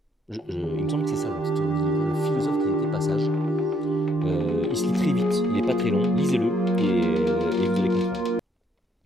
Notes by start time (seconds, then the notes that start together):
0.39 D#3 D4 F4 G4, closed hi-hat
0.63 closed hi-hat
0.77 closed hi-hat
0.88 closed hi-hat
1.13 closed hi-hat
1.19 closed hi-hat
1.37 closed hi-hat
1.51 closed hi-hat
1.86 closed hi-hat
2.11 closed hi-hat
2.25 closed hi-hat
2.35 closed hi-hat
2.40 closed hi-hat
2.44 closed hi-hat
2.49 closed hi-hat
2.52 closed hi-hat
2.56 closed hi-hat
2.60 closed hi-hat
2.74 closed hi-hat
2.85 closed hi-hat
3.09 closed hi-hat
3.23 closed hi-hat
3.26 closed hi-hat
3.28 closed hi-hat
3.31 closed hi-hat
3.34 closed hi-hat
3.37 closed hi-hat
3.41 closed hi-hat
3.44 closed hi-hat
3.48 closed hi-hat
3.59 closed hi-hat
3.72 closed hi-hat
4.08 closed hi-hat
4.21 closed hi-hat
4.32 F#3 A#3 G#4, closed hi-hat
4.40 closed hi-hat
4.49 closed hi-hat
4.64 closed hi-hat
4.71 closed hi-hat
4.95 closed hi-hat
5.20 closed hi-hat
5.22 closed hi-hat
5.24 closed hi-hat
5.26 closed hi-hat
5.28 closed hi-hat
5.30 closed hi-hat
5.44 closed hi-hat
5.55 closed hi-hat
5.63 closed hi-hat
5.71 closed hi-hat
5.80 closed hi-hat
6.04 closed hi-hat
6.18 closed hi-hat
6.29 A#4, closed hi-hat
6.67 closed hi-hat
6.78 closed hi-hat
6.81 closed hi-hat
6.83 closed hi-hat
6.86 closed hi-hat
6.89 closed hi-hat
7.02 closed hi-hat
7.16 closed hi-hat
7.27 closed hi-hat
7.41 closed hi-hat
7.52 closed hi-hat
7.54 closed hi-hat
7.57 closed hi-hat
7.60 closed hi-hat
7.63 closed hi-hat
7.65 closed hi-hat
7.76 closed hi-hat
7.90 closed hi-hat
7.92 closed hi-hat
7.94 closed hi-hat
7.97 closed hi-hat
7.99 closed hi-hat
8.01 closed hi-hat
8.15 closed hi-hat
8.25 D#3 D4 G4, closed hi-hat